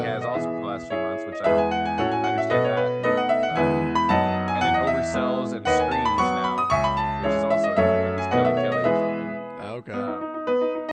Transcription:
0.00 0.34 B2 medium
0.00 0.31 D#3 soft
0.00 0.32 B3 soft
0.00 0.32 A4 soft
0.00 0.17 F#5 medium
0.21 0.35 D#5 medium
0.34 0.74 E3 soft
0.34 0.80 B3 soft
0.34 0.80 G#4 soft
0.34 1.18 E5 medium
0.90 1.30 E4 soft
0.90 1.30 G#4 soft
0.90 1.32 C#5 medium
1.32 1.46 D#5 soft
1.44 1.97 E2 medium
1.44 1.95 G#3 soft
1.44 1.95 B3 soft
1.44 1.58 G#4 medium
1.44 1.58 B4 medium
1.44 1.58 E5 medium
1.58 1.72 G#5 medium
1.71 1.85 F#5 medium
1.85 1.99 G#5 medium
1.98 2.50 A2 medium
1.98 2.47 A3 soft
1.98 2.48 C#4 soft
1.98 2.48 F#4 soft
1.98 2.11 A4 medium
1.98 2.11 C#5 medium
1.98 2.12 F#5 medium
2.12 2.25 G#5 medium
2.24 2.38 F#5 medium
2.38 2.51 E5 medium
2.50 3.02 B2 medium
2.50 2.64 A4 medium
2.50 2.64 B4 medium
2.50 2.64 D#5 medium
2.64 2.78 C#5 medium
2.77 3.01 B4 medium
3.03 3.42 A3 soft
3.03 3.43 B3 soft
3.03 3.43 D#4 medium
3.03 3.17 A4 medium
3.03 3.17 B4 medium
3.03 3.17 D#5 medium
3.17 3.31 F#5 medium
3.29 3.43 E5 medium
3.43 3.57 F#5 medium
3.56 4.08 E2 medium
3.56 4.06 G#3 soft
3.56 4.06 B3 soft
3.56 4.06 E4 soft
3.56 3.94 B4 medium
3.56 3.94 E5 medium
3.56 3.96 G#5 medium
3.95 4.09 B5 medium
4.09 4.61 F#2 medium
4.09 4.58 F#3 soft
4.09 4.58 B3 soft
4.09 4.59 D#4 soft
4.09 4.46 D#5 medium
4.09 4.46 F#5 medium
4.09 4.33 A5 medium
4.48 4.62 G#5 medium
4.61 5.12 E2 medium
4.61 4.75 F#5 loud
4.74 4.88 D#5 medium
4.87 5.13 E5 medium
5.13 5.51 G#3 medium
5.13 5.52 B3 soft
5.13 5.52 E4 medium
5.65 6.17 D#2 medium
5.65 5.79 B4 medium
5.65 5.79 D#5 medium
5.65 5.79 F#5 medium
5.80 5.93 G#5 medium
5.91 6.05 A5 medium
6.05 6.19 B5 medium
6.18 6.57 F#3 medium
6.18 6.57 B3 medium
6.18 6.43 F#5 medium
6.18 6.45 C#6 loud
6.44 6.58 B5 medium
6.58 6.71 D#6 medium
6.70 7.22 C#2 medium
6.70 6.83 E5 medium
6.70 6.83 G#5 medium
6.70 6.84 C#6 loud
6.84 6.97 B5 medium
6.97 7.21 A5 medium
7.23 7.63 E3 soft
7.23 7.63 G#3 soft
7.23 7.63 C#4 medium
7.23 7.49 E4 medium
7.23 7.49 G#4 medium
7.23 7.48 C#5 medium
7.50 7.64 E5 medium
7.64 7.77 D#5 medium
7.76 8.30 F#2 medium
7.76 8.27 F#3 soft
7.76 8.28 A3 soft
7.76 8.28 C#4 soft
7.76 8.15 A4 medium
7.76 8.15 C#5 medium
7.76 8.17 E5 medium
8.18 8.31 G#5 medium
8.31 8.84 B2 medium
8.31 8.82 D#3 soft
8.31 8.82 A3 soft
8.31 8.83 B3 soft
8.31 8.44 B4 medium
8.31 8.44 D#5 medium
8.31 8.45 F#5 medium
8.45 8.58 E5 medium
8.57 8.71 C#5 medium
8.72 8.86 D#5 medium
8.84 9.23 E3 soft
8.84 9.29 G#3 soft
8.84 9.29 B3 soft
8.84 9.63 G#4 medium
8.84 9.63 B4 medium
8.84 9.33 E5 medium
9.94 10.07 B3 medium
10.07 10.20 D#4 soft
10.21 10.33 D#4 soft
10.34 10.48 D#4 soft
10.47 10.60 B3 medium
10.47 10.71 B4 medium
10.61 10.74 D#4 soft
10.75 10.87 D#4 soft

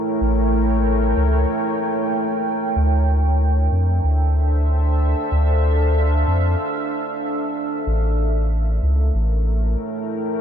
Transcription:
0.00 2.77 A3 medium
0.00 2.77 E4 medium
0.00 2.77 A#4 medium
0.00 2.76 C#5 medium
0.00 4.83 G5 medium
0.21 1.14 A1 loud
1.17 1.45 C#2 loud
2.76 3.69 D2 loud
2.76 7.87 D4 medium
2.99 7.87 A4 medium
3.23 9.71 E5 medium
3.51 7.87 C5 medium
3.72 4.01 F2 loud
4.04 5.15 D2 medium
4.89 7.87 F5 medium
5.31 6.25 D2 loud
6.27 6.56 F2 loud
7.86 8.80 A1 loud
7.86 10.40 A3 medium
8.19 10.40 A#4 medium
8.36 10.40 E4 medium
8.65 10.40 C#5 loud
8.83 9.11 C#2 loud
9.14 9.76 A1 loud
9.33 10.40 G5 loud

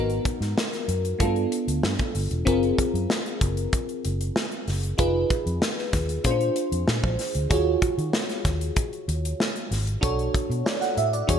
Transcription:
0.00 0.18 G#1 medium
0.00 1.20 B3 medium
0.00 1.17 D#4 medium
0.00 1.18 F#4 medium
0.00 1.18 A#4 medium
0.10 closed hi-hat soft
0.25 kick medium
0.25 closed hi-hat medium
0.41 0.53 G#2 medium
0.41 snare soft
0.41 closed hi-hat soft
0.58 snare loud
0.73 snare soft
0.73 closed hi-hat soft
0.88 1.13 F#2 medium
0.88 closed hi-hat medium
1.05 closed hi-hat soft
1.19 1.45 G2 medium
1.19 1.26 A3 medium
1.19 2.43 D4 medium
1.19 2.44 F4 medium
1.19 2.44 A4 medium
1.19 kick medium
1.19 closed hi-hat medium
1.25 2.46 B3 medium
1.36 closed hi-hat soft
1.52 closed hi-hat medium
1.68 1.80 D2 medium
1.68 closed hi-hat medium
1.83 1.96 G2 medium
1.83 snare medium
1.99 kick medium
1.99 closed hi-hat soft
2.15 2.27 G1 medium
2.15 open hi-hat medium
2.31 2.43 E1 loud
2.31 closed hi-hat medium
2.45 2.71 F#1 medium
2.45 4.94 C4 medium
2.45 4.94 F4 medium
2.45 4.95 G#4 medium
2.45 4.95 A#4 medium
2.45 kick loud
2.45 closed hi-hat medium
2.63 closed hi-hat soft
2.78 kick medium
2.78 closed hi-hat medium
2.94 3.06 F#2 medium
2.94 closed hi-hat soft
3.10 snare loud
3.26 closed hi-hat soft
3.41 3.66 F#1 medium
3.41 kick loud
3.41 closed hi-hat medium
3.57 closed hi-hat soft
3.73 kick medium
3.73 closed hi-hat medium
3.89 closed hi-hat soft
4.05 4.29 F#1 medium
4.05 closed hi-hat medium
4.21 closed hi-hat medium
4.36 snare loud
4.52 closed hi-hat soft
4.68 4.92 F#1 medium
4.68 snare soft
4.68 open hi-hat medium
4.83 closed hi-hat soft
4.98 5.23 F1 medium
4.98 6.22 D#4 medium
4.98 6.22 F4 medium
4.98 6.22 G#4 medium
4.98 6.23 B4 medium
4.98 kick loud
4.98 closed hi-hat medium
5.30 kick medium
5.30 closed hi-hat medium
5.46 5.58 F2 medium
5.46 closed hi-hat soft
5.62 snare loud
5.78 snare soft
5.93 6.17 D#2 medium
5.93 kick medium
5.93 snare soft
5.93 closed hi-hat medium
6.09 closed hi-hat soft
6.24 6.49 A#2 medium
6.24 6.31 C#4 medium
6.24 7.48 F4 medium
6.24 7.49 G#4 medium
6.24 7.49 C5 medium
6.24 kick medium
6.24 closed hi-hat medium
6.30 7.51 D4 medium
6.41 closed hi-hat soft
6.56 closed hi-hat medium
6.72 6.84 F2 medium
6.72 closed hi-hat medium
6.88 7.00 A#2 medium
6.88 snare medium
7.04 7.16 A#1 medium
7.04 kick medium
7.19 snare soft
7.19 open hi-hat medium
7.35 7.47 D2 medium
7.35 closed hi-hat soft
7.50 7.75 D#2 loud
7.50 9.98 F4 medium
7.50 9.99 F#4 medium
7.50 9.99 G#4 medium
7.50 10.00 C#5 medium
7.50 kick loud
7.50 closed hi-hat medium
7.82 kick loud
7.82 closed hi-hat medium
7.98 8.10 D#3 medium
7.98 closed hi-hat soft
8.13 snare loud
8.29 snare soft
8.29 closed hi-hat soft
8.45 8.69 D#2 medium
8.45 kick medium
8.45 snare soft
8.45 closed hi-hat medium
8.61 closed hi-hat soft
8.76 kick loud
8.76 closed hi-hat medium
8.93 closed hi-hat soft
9.08 9.32 D#2 medium
9.08 closed hi-hat medium
9.25 closed hi-hat medium
9.40 snare medium
9.56 closed hi-hat soft
9.71 9.95 G#1 medium
9.71 snare soft
9.71 open hi-hat medium
9.87 closed hi-hat soft
10.01 10.27 B1 medium
10.01 11.25 D4 medium
10.01 11.26 F#4 medium
10.01 11.26 A4 medium
10.01 10.65 C#5 medium
10.01 kick loud
10.01 closed hi-hat medium
10.19 closed hi-hat soft
10.34 kick loud
10.34 closed hi-hat medium
10.50 10.62 B2 loud
10.50 closed hi-hat soft
10.66 10.81 D5 medium
10.66 snare loud
10.81 10.96 F#5 medium
10.81 snare soft
10.81 closed hi-hat soft
10.97 11.22 A2 medium
10.97 11.12 E5 medium
10.97 closed hi-hat medium
11.13 11.38 D5 medium
11.13 closed hi-hat soft
11.27 11.38 E2 medium
11.27 11.38 D4 medium
11.27 11.38 F#4 medium
11.27 11.38 G#4 medium
11.27 11.38 C#5 medium
11.27 kick medium
11.27 closed hi-hat loud

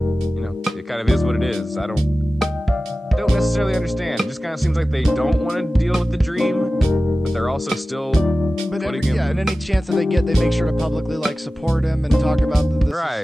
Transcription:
0.00 0.51 F1 medium
0.00 1.07 G#3 medium
0.00 1.07 D#4 medium
0.00 1.09 G4 medium
0.00 1.09 A#4 medium
0.21 closed hi-hat medium
0.64 cross-stick loud
0.64 closed hi-hat medium
1.07 1.46 D#2 medium
1.07 2.64 G3 medium
1.07 2.64 D#4 medium
1.07 2.65 F4 medium
1.07 2.42 D5 medium
1.07 kick medium
1.07 closed hi-hat medium
1.53 closed hi-hat medium
1.80 muted fingered electric bass stroke soft
1.96 2.57 D2 medium
1.96 closed hi-hat medium
2.41 2.67 D#5 soft
2.41 2.66 G5 medium
2.41 cross-stick loud
2.41 closed hi-hat medium
2.68 3.10 D5 soft
2.68 3.10 F5 medium
2.68 kick medium
2.86 closed hi-hat medium
3.11 3.30 C5 soft
3.11 3.54 D#5 medium
3.11 kick medium
3.27 4.04 A#1 medium
3.27 4.84 A#3 medium
3.27 4.85 D4 medium
3.27 4.85 G#4 medium
3.27 kick medium
3.27 closed hi-hat medium
3.32 4.86 C5 medium
3.73 closed hi-hat medium
4.17 cross-stick loud
4.17 closed hi-hat medium
4.62 5.06 D2 medium
4.62 closed hi-hat medium
5.04 5.43 C2 medium
5.04 6.22 A#3 medium
5.04 6.23 D4 medium
5.04 6.24 D#4 medium
5.04 6.24 C5 medium
5.04 kick medium
5.04 closed hi-hat medium
5.32 kick medium
5.50 closed hi-hat medium
5.75 6.13 A#1 medium
5.75 kick medium
5.94 cross-stick loud
5.94 closed hi-hat medium
6.20 kick medium
6.37 6.76 A#3 medium
6.37 6.77 D4 medium
6.37 6.78 D#4 medium
6.37 6.78 C5 medium
6.37 closed hi-hat medium
6.80 7.57 F1 medium
6.80 8.13 G#3 medium
6.80 8.13 D#4 medium
6.80 8.15 G4 medium
6.80 kick medium
6.80 closed hi-hat medium
6.84 8.15 A#4 medium
7.26 closed hi-hat medium
7.69 cross-stick loud
7.69 closed hi-hat medium
8.13 8.52 D#2 medium
8.13 9.69 G3 medium
8.13 9.70 D#4 medium
8.13 9.71 F4 medium
8.13 9.71 D5 medium
8.13 kick medium
8.13 closed hi-hat medium
8.58 closed hi-hat medium
8.86 muted fingered electric bass stroke soft
9.02 9.63 D2 medium
9.02 closed hi-hat medium
9.47 cross-stick loud
9.47 closed hi-hat medium
9.73 kick medium
9.89 10.29 G3 medium
9.89 10.30 D#4 medium
9.89 10.30 F4 medium
9.89 10.31 G4 medium
9.89 closed hi-hat medium
10.17 kick medium
10.33 11.10 A#1 medium
10.33 11.90 A#3 medium
10.33 11.91 D4 medium
10.33 11.91 G#4 medium
10.33 kick medium
10.33 closed hi-hat medium
10.37 11.92 C5 medium
10.79 closed hi-hat medium
11.23 cross-stick loud
11.23 closed hi-hat medium
11.67 12.05 C2 medium
11.67 closed hi-hat soft
12.10 12.34 C2 medium
12.10 12.91 A#3 medium
12.10 12.91 D4 medium
12.10 12.91 D#4 medium
12.10 12.91 C5 medium
12.10 kick medium
12.10 closed hi-hat medium
12.38 kick medium
12.55 12.91 D#2 medium
12.55 kick medium
12.55 closed hi-hat medium
12.81 kick medium

